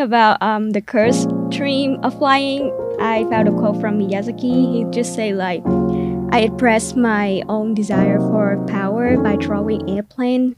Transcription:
1.03 3.30 A#2 soft
1.03 3.34 F3 soft
1.03 3.37 G#3 soft
1.08 3.38 C#4 soft
2.60 2.90 C5 soft
2.79 3.15 A#4 soft
2.98 3.28 G#4 soft
3.16 3.46 F4 soft
3.31 5.64 A#2 soft
3.36 4.48 F3 soft
3.36 5.67 G#3 soft
3.43 5.69 D4 soft
4.50 5.65 F3 soft
4.50 5.67 C4 soft
5.65 7.95 D#2 soft
5.65 7.95 C#3 soft
5.65 7.92 F#3 soft
5.65 7.96 F4 soft
7.92 9.10 C3 soft
7.92 9.11 F#3 soft
7.92 9.12 A#3 soft
7.98 9.13 D#4 medium
9.06 9.97 F2 soft
9.06 9.97 D#3 soft
9.13 9.97 A3 soft
9.13 9.97 C#4 soft

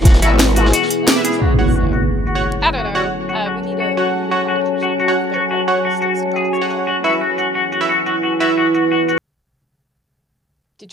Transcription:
0.00 0.21 E1 loud
0.00 1.38 B3 medium
0.00 1.38 E4 medium
0.00 1.38 G#4 medium
0.05 0.14 F#4 loud
0.05 kick loud
0.05 snare loud
0.05 closed hi-hat medium
0.14 snare loud
0.14 closed hi-hat medium
0.22 0.72 G#1 loud
0.22 0.34 E4 medium
0.22 0.31 F#4 loud
0.22 0.34 B4 medium
0.22 0.34 E5 loud
0.22 closed hi-hat medium
0.39 snare loud
0.39 closed hi-hat medium
0.56 0.65 F#4 loud
0.56 closed hi-hat medium
0.65 snare medium
0.73 0.82 F#4 loud
0.73 closed hi-hat loud
0.73 closed hi-hat medium
0.82 snare soft
0.90 closed hi-hat medium
1.07 1.16 D5 medium
1.07 snare loud
1.07 closed hi-hat loud
1.07 closed hi-hat medium
1.16 1.41 E4 medium
1.16 1.41 B4 medium
1.16 1.41 E5 medium
1.16 snare soft
1.25 1.33 G#4 medium
1.25 closed hi-hat medium
1.33 closed hi-hat soft
1.42 6.83 F#4 medium
1.42 1.50 F#4 medium
1.42 6.83 C#5 medium
1.42 9.18 G#5 medium
1.42 6.83 A5 medium
1.42 impact medium
1.59 1.70 F#4 medium
1.59 1.70 C#5 medium
1.59 1.70 F#5 medium
1.59 shaker medium
1.67 shaker soft
1.76 1.84 F#4 loud
1.93 2.01 F#4 loud
1.93 shaker medium
2.27 2.35 F#4 medium
2.27 shaker medium
2.35 2.42 F#4 medium
2.35 2.42 C#5 medium
2.35 2.42 F#5 loud
2.44 2.52 F#4 medium
2.61 shaker medium
2.78 2.87 F#4 medium
2.95 3.06 F#4 medium
2.95 3.04 F#4 medium
2.95 3.06 C#5 medium
2.95 3.06 F#5 loud
2.95 shaker medium
3.03 shaker soft
3.29 3.38 F#4 loud
3.29 shaker medium
3.46 3.55 F#4 loud
3.63 shaker medium
3.72 shaker soft
3.80 3.89 F#4 medium
3.97 4.06 F#4 loud
3.97 4.29 F#4 medium
3.97 4.29 C#5 medium
3.97 4.29 F#5 medium
3.97 shaker medium
4.31 4.43 F#4 medium
4.31 4.40 F#4 medium
4.31 4.43 C#5 medium
4.31 4.43 F#5 medium
4.31 shaker medium
4.40 shaker soft
4.48 4.57 F#4 loud
4.66 shaker medium
4.83 4.91 F#4 loud
5.00 5.08 F#4 loud
5.00 shaker medium
5.08 5.15 F#4 medium
5.08 5.15 C#5 medium
5.08 5.15 F#5 loud
5.08 shaker soft
5.34 5.42 F#4 medium
5.34 shaker medium
5.51 5.59 F#4 loud
5.68 5.79 F#4 medium
5.68 5.79 C#5 medium
5.68 5.79 F#5 medium
5.68 shaker medium
5.76 shaker soft
5.85 5.93 F#4 medium
6.02 6.10 F#4 medium
6.02 shaker medium
6.36 6.49 G#4 medium
6.36 shaker medium
6.44 shaker soft
6.53 6.66 C#5 medium
6.61 6.86 F#4 medium
6.61 6.86 C#5 medium
6.61 6.86 F#5 medium
6.70 shaker medium
6.87 9.18 E4 medium
6.87 6.96 F#4 loud
6.87 9.18 B4 medium
6.87 9.18 F#5 medium
7.04 7.15 E4 medium
7.04 7.13 F#4 medium
7.04 7.15 B4 medium
7.04 7.15 E5 medium
7.04 shaker medium
7.13 shaker soft
7.21 7.30 F#4 medium
7.38 7.47 F#4 medium
7.38 shaker medium
7.55 7.64 F#4 loud
7.72 7.81 F#4 medium
7.72 shaker medium
7.81 7.88 E4 medium
7.81 7.88 B4 medium
7.81 7.88 E5 loud
7.81 shaker soft
7.89 7.98 F#4 medium
8.06 8.15 F#4 loud
8.06 shaker medium
8.23 8.32 F#4 medium
8.40 8.52 E4 medium
8.40 8.49 F#4 loud
8.40 8.52 B4 medium
8.40 8.52 E5 loud
8.40 shaker medium
8.49 shaker soft
8.58 8.66 F#4 loud
8.75 8.83 F#4 medium
8.75 shaker medium
8.92 9.00 F#4 loud
9.09 9.17 F#4 loud
9.09 shaker medium

